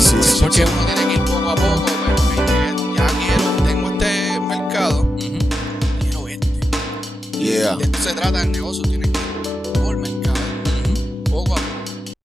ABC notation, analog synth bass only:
X:1
M:4/4
L:1/16
Q:"Swing 16ths" 1/4=99
K:Ador
V:1 name="Analog synth bass" clef=bass
A,,, z2 G,,, A,,,2 z C,, z E,, E,,2 z C,, ^C,, =C,, | B,,, z2 B,,, z A,,, z B,,, z8 | z16 | z16 |
z16 |]